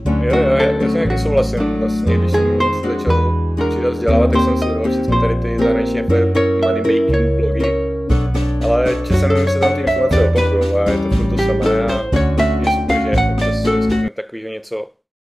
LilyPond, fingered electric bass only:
\new Staff \with { instrumentName = "Fingered electric bass" } { \clef bass \time 4/4 \key d \major \tempo 4 = 119 d,2 a,,2 | f,2 e,2 | ees,2 bes,,2 | fis,2 cis,2 |
b,,2 fis,2 | e,2 a,,2 | d,2 a,,2 | }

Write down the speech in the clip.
Jo, jo, já, já jsem nějaký souhlasím. Vlastně, když jsem se začal učit a vzdělávat, tak jsem sledoval všechny tady ty zahraniční money baking blogy. Ale časem se tam ty informace opakují a je to furt to samé a je super, že občas se vyskytne takového něco